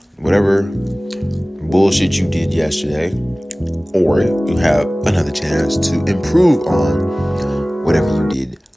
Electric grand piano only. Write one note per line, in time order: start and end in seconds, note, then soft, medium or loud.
0.25 1.64 G#3 medium
0.25 1.64 C#4 medium
0.25 1.64 E4 medium
0.25 1.65 F#4 medium
0.25 1.65 B4 medium
1.68 4.02 G#3 medium
1.68 4.02 C#4 medium
1.68 4.03 E4 medium
1.68 4.03 F#4 medium
1.68 4.03 B4 medium
4.06 5.45 G#3 medium
4.06 5.45 C#4 medium
4.06 5.45 E4 medium
4.06 5.46 F#4 medium
4.06 5.46 B4 loud
5.49 6.64 G#3 medium
5.49 6.64 C#4 medium
5.49 6.65 E4 medium
5.49 6.65 F#4 medium
5.49 6.65 B4 medium
6.69 7.83 G#3 medium
6.69 7.83 C#4 medium
6.69 7.83 E4 medium
6.69 7.84 F#4 medium
6.69 7.84 B4 loud
7.87 8.35 G#3 medium
7.87 8.35 B3 medium
7.87 8.35 D#4 medium
7.87 8.35 F#4 medium
7.87 8.35 A#4 loud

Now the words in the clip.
whatever bullshit you did yesterday, or you have another chance to improve on whatever you did